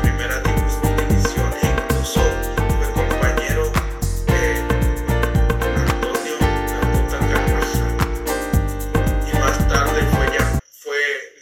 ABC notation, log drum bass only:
X:1
M:4/4
L:1/16
Q:"Swing 16ths" 1/4=113
K:Cdor
V:1 name="Log drum bass" clef=bass
G,,,3 G,,,3 G,,,2 G,, z B,,, z C,, z C,, z | F,,,3 G,,,3 F,,,3 z G,,,4 F,,,2 | B,,,3 B,,,3 B,,,2 A,,, B,,,2 C,, z4 | G,,,3 B,,,3 G,,,3 z B,,,4 G,,,2 |
G,,,3 G,,,3 G,,,2 F,,, G,,,2 B,,, C,, z B,,, C,, |]